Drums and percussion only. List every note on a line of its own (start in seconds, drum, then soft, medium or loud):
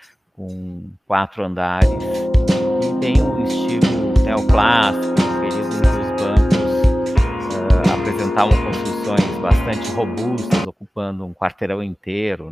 1.81 kick medium
1.81 closed hi-hat medium
2.00 closed hi-hat soft
2.14 closed hi-hat soft
2.34 kick medium
2.34 closed hi-hat soft
2.48 snare medium
2.48 closed hi-hat medium
2.82 closed hi-hat medium
3.02 closed hi-hat soft
3.15 kick medium
3.15 closed hi-hat medium
3.50 closed hi-hat medium
3.68 closed hi-hat soft
3.81 snare loud
3.81 closed hi-hat medium
4.16 kick medium
4.16 closed hi-hat medium
4.37 closed hi-hat soft
4.49 kick medium
4.49 closed hi-hat medium
4.83 closed hi-hat medium
5.03 closed hi-hat soft
5.17 snare medium
5.17 closed hi-hat medium
5.51 closed hi-hat medium
5.71 closed hi-hat soft
5.84 kick medium
5.84 closed hi-hat medium
6.18 closed hi-hat medium
6.36 kick medium
6.36 closed hi-hat soft
6.50 snare loud
6.50 closed hi-hat medium
6.84 kick medium
6.84 closed hi-hat medium
7.06 closed hi-hat medium
7.17 kick medium
7.17 closed hi-hat medium
7.50 closed hi-hat medium
7.70 kick medium
7.70 closed hi-hat soft
7.84 snare medium
7.84 closed hi-hat medium
8.05 closed hi-hat soft
8.18 closed hi-hat medium
8.38 closed hi-hat soft
8.51 kick medium
8.51 closed hi-hat medium
8.72 snare soft
8.85 closed hi-hat medium
9.04 closed hi-hat soft
9.17 snare loud
9.17 closed hi-hat medium
9.51 kick medium
9.51 closed hi-hat medium
9.73 closed hi-hat soft
9.84 closed hi-hat medium
10.17 closed hi-hat medium
10.38 closed hi-hat soft
10.51 snare medium
10.51 closed hi-hat medium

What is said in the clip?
com quatro andares, e bem um estilo neoclássico do período em que os bancos uh, apresentavam construções bastante robustas, ocupando um quarteirão inteiro.